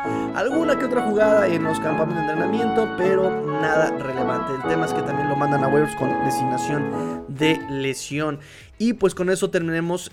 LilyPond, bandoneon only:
\new Staff \with { instrumentName = "Bandoneon" } { \time 4/4 \key a \major \tempo 4 = 131 <cis' cis''>8 <e' e''>8 <fis' fis''>16 <e' e''>8. <fis' fis''>8 <e' e''>4 <a' a''>8 | <gis' gis''>8 <gis' gis''>4 <fis' fis''>4 <a' a''>8 <fis' fis''>8 <cis' cis''>8~ | <cis' cis''>8 <e' e''>8 <fis' fis''>16 <e' e''>8. <fis' fis''>4 <gis' gis''>4~ | <gis' gis''>2. r4 |
a''8 r2. r8 | }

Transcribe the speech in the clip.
alguna que otra jugada en los campamentos de entrenamiento, pero nada relevante. El tema es que también lo mandan a waivers con designación de lesión. Y pues con eso terminemos.